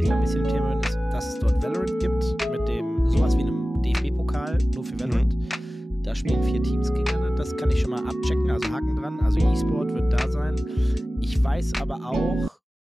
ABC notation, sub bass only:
X:1
M:4/4
L:1/16
Q:1/4=77
K:A
V:1 name="Sub bass" clef=bass
A,,,6 C,, C,, z B,,, B,,,2 A,,, A,,, z E,,, | A,,,2 z B,,,4 z2 A,,, A,,,2 z2 F,,,2 | B,,,6 ^D,, D,, z C,, C,,2 B,,, B,,, z E,,, | A,,,2 z B,,,4 z2 A,,, G,,, A,,, F,,, z E,,,2 |]